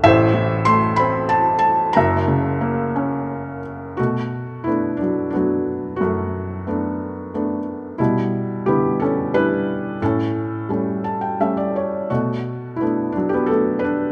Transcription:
0.03 A1 A2 C5 E5
0.34 E3
0.65 A3 C6
0.96 C4 B5
1.29 A5
1.59 A5
1.93 F#1 F#2 E5 A#5
2.28 C#3
2.61 A#3
2.96 C#4
3.97 B2 A3 F#4
4.64 A3 B3 D4 E4
4.97 D4
5.02 F#3
5.30 A3 B3 D4
5.34 F#3 D4
5.96 F#4
6.01 F#2 A3
6.67 A3 B3 D4
7.34 A3 B3 D4
7.98 B2 G3 E4
8.66 D3 G3 B3 E4 G4
9.00 C#4 A4
9.34 G3 D4 E4 B4
10.02 A2 C#4 A4
10.69 G3 A3 C#4
11.04 A5
11.21 G5
11.40 G3 A3 C#4 E5
11.57 D5
11.76 C#5
12.10 B2 A3 F#4
12.76 E4
12.80 A3 B3 D4
13.12 D4
13.17 F#3
13.29 G4
13.34 B3
13.46 A3 A4
13.51 B3 D4
13.79 B4
13.84 D4

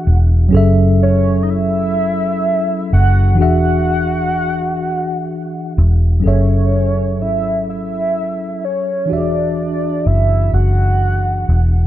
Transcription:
Already playing: E3 D4 F#4 G#4 E5 F#5
0.07 E1
0.49 F#3 C#4 G#4
0.54 F#1 A4 E5
1.03 C#5
1.43 D#5
1.50 E5
2.93 F#1 F#5
3.35 E3 D4 F#4
3.40 E1 G#4 E5 F#5
5.78 E1
6.20 F#3 C#4
6.24 F#1 G#4 A4 C#5 E5
7.21 G#1 E5
7.69 E5
8.64 F#1 C#5
9.06 E3 D4 F#4
9.11 E1 G4 D5 E5
9.18 G#4
10.06 F#1 E5
10.53 F#1 F#5
11.49 E1

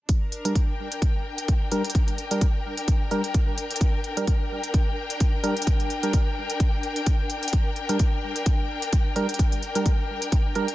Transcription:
0.09 D4, kick, closed hi-hat
0.15 A#4
0.32 closed hi-hat
0.45 G3 D4 A#4, closed hi-hat
0.55 G5, kick, closed hi-hat
0.92 closed hi-hat
1.02 kick, closed hi-hat
1.38 closed hi-hat
1.48 kick, closed hi-hat
1.72 G3 D4 A#4, closed hi-hat
1.85 closed hi-hat
1.90 closed hi-hat
1.95 kick, closed hi-hat
2.08 closed hi-hat
2.18 closed hi-hat
2.31 G3 D4 A#4, closed hi-hat
2.41 kick, closed hi-hat
2.77 closed hi-hat
2.88 kick, closed hi-hat
3.11 G3 D4 A#4, closed hi-hat
3.24 closed hi-hat
3.34 kick, closed hi-hat
3.58 closed hi-hat
3.71 closed hi-hat
3.76 closed hi-hat
3.81 kick, closed hi-hat
4.04 closed hi-hat
4.17 G3 D4 A#4, closed hi-hat
4.27 kick, closed hi-hat
4.64 closed hi-hat
4.74 kick, closed hi-hat
5.10 closed hi-hat
5.20 kick, closed hi-hat
5.44 G3 D4 A#4, closed hi-hat
5.57 closed hi-hat
5.62 closed hi-hat
5.67 kick, closed hi-hat
5.80 closed hi-hat
5.90 closed hi-hat
6.03 G3 D4 A#4, closed hi-hat
6.13 kick, closed hi-hat
6.50 closed hi-hat
6.60 kick, closed hi-hat
6.83 closed hi-hat
6.96 closed hi-hat
7.06 kick, closed hi-hat
7.30 closed hi-hat
7.43 closed hi-hat
7.48 closed hi-hat
7.53 kick, closed hi-hat
7.76 closed hi-hat
7.89 G3 D4 A#4, closed hi-hat
7.99 kick, closed hi-hat
8.36 closed hi-hat
8.46 kick, closed hi-hat
8.82 closed hi-hat
8.93 kick, closed hi-hat
9.16 G3 D4 A#4, closed hi-hat
9.29 closed hi-hat
9.34 closed hi-hat
9.39 kick, closed hi-hat
9.52 closed hi-hat
9.63 closed hi-hat
9.75 G3 D4 A#4, closed hi-hat
9.86 kick, closed hi-hat
10.22 closed hi-hat
10.32 kick, closed hi-hat
10.55 G3 D4 A#4, closed hi-hat
10.68 closed hi-hat

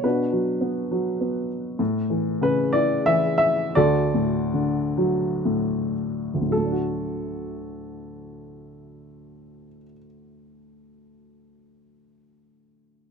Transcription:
0.03 B2 D4 F#4 B4
0.32 F#3
0.61 B3
0.91 F#3
1.21 B3
1.79 A2
2.10 E3
2.41 C#3 B4
2.73 E4 D5
3.06 E3 E5
3.38 E5
3.75 D2 F#4 A4 D5
4.14 A2
4.54 D3
4.98 F#3
5.45 A2
6.34 D2
6.41 A2
6.49 F#3 A4
6.57 A3
6.64 D4
6.72 F#4

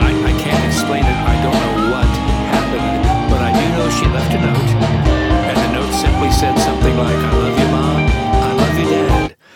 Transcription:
Already playing: G3 A#3 D#4 A#4
0.01 G#2 D#3 G3 A#3 D#4 G4, kick, open hi-hat
0.26 D#3 G3 A#3 D#4 G4, kick, open hi-hat
0.51 D#2 D#3 G3 A#3 D#4 G4 D#5, snare, open hi-hat, tambourine
0.76 G2 D#3 G3 A#3 D#4 G4 F5, open hi-hat
1.01 G#1 G#3 C4 D#4 G#4 A#4 G5, kick, open hi-hat
1.26 D#2 G#3 C4 D#4 G#4 F5, kick, open hi-hat
1.51 G#1 G#3 C4 D#4 G#4 D#5, snare, open hi-hat, tambourine
1.76 G#3 C4 D#4 G#4 A#4, open hi-hat
2.02 C2 G#3 C4 D#4 G#4, kick, open hi-hat
2.27 G#3 C4 D#4 G#4, kick, open hi-hat
2.52 G#1 G#3 C4 D#4 G#4 D#5, snare, open hi-hat, tambourine
2.77 C2 G#3 C4 D#4 G#4 F5, open hi-hat
3.02 A#1 A#2 D3 F3 A#3 D4 F4 A#4 D5 G5, kick, open hi-hat
3.27 F2 A#2 D3 F3 A#3 D4 A#4, kick, open hi-hat
3.53 A#1 A#2 D3 F3 A#3 D4 A#4 F5, snare, open hi-hat, tambourine
3.78 A#2 D3 F3 A#3 D4 A#4 D5, snare, open hi-hat
4.03 D#2 A#2 D3 F3 A#3 D4 A#4 C5, kick
4.17 snare
4.29 A#2 D3 F3 A#3 D4 A#4 F5
4.42 mid tom
4.54 A#1 A#2 D3 F3 A#3 D4 A#4, mid tom, tambourine
4.79 D2 A#2 D3 F3 A#3 D4 A#4, snare
4.93 floor tom
5.04 C2 C3 G3 C4 D#4 G4 C5 D5, kick, crash
5.29 G2 C3 G3 C4 D#4 G4 C5 F5, kick, open hi-hat
5.43 F5
5.55 C2 C3 G3 C4 D#4 G4, snare, open hi-hat, tambourine
5.80 C3 G3 C4 D#4 G4, snare, open hi-hat
5.93 G5
6.05 F2 C3 G3 C4 D#4 G4 G5, kick, open hi-hat
6.31 C3 G3 C4 D#4 G4, kick, open hi-hat
6.56 C2 C3 G3 C4 D#4 G4, snare, open hi-hat, tambourine
6.81 D#2 D#3 G3 A#3 D#4 G4 A#4 D#5, kick, open hi-hat
7.06 D#2 D#3 G3 A#3 D#4 G4 D#5, open hi-hat
7.31 A#2 D#3 G3 A#3 D#4 G4 A#4 D#5, kick, open hi-hat
7.47 F5
7.57 D#2 D#3 G3 A#3 D#4 G4, snare, open hi-hat, tambourine
7.82 D#3 G3 A#3 D#4 G4, open hi-hat
7.98 G5
8.07 G#2 D#3 G3 A#3 D#4 G4 G5, kick, open hi-hat
8.33 D#3 G3 A#3 D#4 G4, kick, open hi-hat
8.58 D#2 D#3 G3 A#3 D#4 G4, snare, open hi-hat, tambourine
8.62 D#5
8.83 G2 D#3 G3 A#3 D#4 G4 A#4 C5 F5, open hi-hat
9.07 G#1 G#2 D#3 G#3 A#3 C4 D#4 G#4 A#4 C5, kick, open hi-hat
9.13 G5

